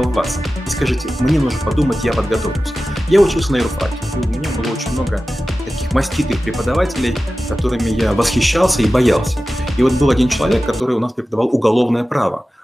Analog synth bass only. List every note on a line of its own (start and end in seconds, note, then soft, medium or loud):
0.24 0.31 E1 medium
0.35 0.42 E1 medium
0.66 0.73 D1 medium
0.77 0.84 D1 medium
1.08 1.15 D1 loud
1.19 1.26 D1 medium
1.50 1.57 E1 medium
1.61 1.68 E1 medium
1.92 1.99 D1 medium
2.03 2.10 D1 medium
2.34 2.41 D1 medium
2.45 2.52 A1 medium
2.76 2.83 D1 loud
2.87 2.94 D1 medium
3.18 3.25 D1 medium
3.29 3.36 D1 medium
3.60 3.67 D1 medium
3.70 3.78 D1 medium
4.02 4.09 A1 medium
4.12 4.19 A1 medium
4.44 4.51 D1 medium
4.54 4.61 D1 medium
4.86 4.93 E1 medium
4.96 5.03 E1 medium
5.28 5.35 E1 medium
5.38 5.45 E1 medium
5.70 5.77 E1 medium
5.80 5.87 D1 medium
6.12 6.19 E1 medium
6.22 6.29 E1 medium
6.54 6.61 E1 medium
6.64 6.71 E1 medium
6.96 7.03 E1 medium
7.06 7.13 E1 medium
7.38 7.45 D1 medium
7.48 7.55 D1 medium
7.80 7.87 D1 medium
7.90 7.97 D1 medium
8.22 8.29 E1 medium
8.32 8.39 E1 medium
8.63 8.71 D1 medium
8.74 8.81 D1 medium
9.05 9.12 D1 medium
9.16 9.23 A1 medium
9.47 9.54 D1 medium
9.58 9.65 D1 medium
9.89 9.96 D1 medium
10.00 10.07 D1 medium
10.31 10.38 D1 medium
10.42 10.49 D1 medium
10.73 10.80 A1 medium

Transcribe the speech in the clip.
в вас. И скажите, мне нужно подумать, я подготовлюсь. Я учился на юрфаке, и у меня было очень много таких маститых преподавателей, которыми я восхищался и боялся. И вот был один человек, который у нас преподавал уголовное право.